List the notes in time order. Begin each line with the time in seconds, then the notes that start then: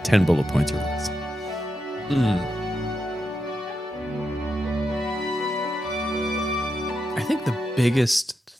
0.01 D2 F#3 A3 F#4 D5 F#5
0.25 D4
0.49 F#4
0.75 A4
1.00 F#4
1.24 D4
1.49 A3 E5
1.75 D4
1.99 A1 A2 F#4 F#5
2.25 A4
2.50 F#4
2.74 D4
2.98 A3
3.23 D4
3.45 F#4 D5
3.70 A4
3.94 D2 F#3 B3 F#4 D5
4.19 D4
4.43 F#4
4.66 B4
4.90 F#4 B5
5.14 D4
5.39 B3
5.63 D4
5.87 D2 F#4 D6
6.12 B4
6.36 F#4
6.62 D4
6.87 B3 A5
6.96 B5
7.04 A5
7.12 D4 B5
7.19 A5
7.27 B5
7.34 A5
7.40 F#4 B5
7.52 A5
7.65 B4
7.92 E1 E2 B3 B4 G#5